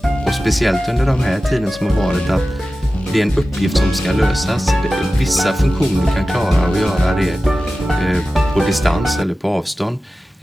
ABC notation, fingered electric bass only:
X:1
M:4/4
L:1/16
Q:"Swing 16ths" 1/4=130
K:F#phr
V:1 name="Fingered electric bass" clef=bass
C,,2 =C,, ^G,,,6 ^C,,2 z G,,,4 | F,,2 E,, C,,6 F,,2 z C,,4 | F,,3 C,,3 F,, F,,4 F,,3 F,,2 | F,,3 C,,3 F,, F,,4 F,,3 A,,,2 |
D,,3 A,,,3 D,, D,,4 D,,3 D,,2 |]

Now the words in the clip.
och speciellt under de här tiden som har varit, att det är en uppgift som ska lösas. Eh, eh, vissa funktioner kan klara att göra det eh, på distans eller på avstånd.